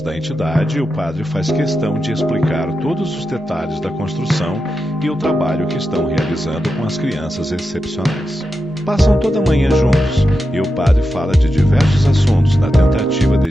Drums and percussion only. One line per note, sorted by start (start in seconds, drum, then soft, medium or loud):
0.08 closed hi-hat medium
0.33 closed hi-hat soft
0.55 snare loud
0.55 closed hi-hat soft
0.80 closed hi-hat soft
1.02 closed hi-hat medium
1.27 closed hi-hat soft
1.49 closed hi-hat soft
1.74 closed hi-hat soft
1.96 closed hi-hat medium
2.20 closed hi-hat soft
2.43 snare loud
2.43 closed hi-hat soft
2.67 closed hi-hat soft
2.90 closed hi-hat medium
3.14 closed hi-hat soft
3.36 closed hi-hat soft
3.61 closed hi-hat soft
3.83 closed hi-hat medium
4.08 closed hi-hat soft
4.30 snare loud
4.30 closed hi-hat soft
4.55 closed hi-hat soft
4.77 closed hi-hat medium
5.02 closed hi-hat soft
5.24 closed hi-hat soft
5.49 closed hi-hat soft
5.71 closed hi-hat medium
5.95 closed hi-hat soft
6.18 snare loud
6.18 closed hi-hat soft
6.42 closed hi-hat soft
6.65 snare medium
6.65 closed hi-hat medium
6.89 closed hi-hat soft
7.12 closed hi-hat soft
7.36 closed hi-hat soft
7.59 closed hi-hat medium
7.83 closed hi-hat soft
8.05 snare loud
8.05 closed hi-hat soft
8.30 closed hi-hat soft
8.52 closed hi-hat medium
8.77 closed hi-hat soft
8.99 kick loud
8.99 closed hi-hat medium
9.24 closed hi-hat soft
9.46 closed hi-hat loud
9.71 closed hi-hat soft
9.93 snare loud
9.93 closed hi-hat medium
10.18 closed hi-hat soft
10.40 closed hi-hat medium
10.64 closed hi-hat soft
10.86 kick loud
10.86 closed hi-hat medium
11.11 closed hi-hat soft
11.34 kick loud
11.34 closed hi-hat medium
11.58 closed hi-hat soft
11.80 snare loud
11.80 closed hi-hat medium
12.05 closed hi-hat soft
12.27 closed hi-hat medium
12.52 closed hi-hat soft
12.74 kick loud
12.74 closed hi-hat medium
12.99 closed hi-hat soft
13.21 closed hi-hat loud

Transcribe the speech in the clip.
da entidade e o padre faz questão de explicar todos os detalhes da construção e o trabalho que estão realizando com as crianças excepcionais. Passam toda a manhã juntos e o padre fala de diversos assuntos na tentativa de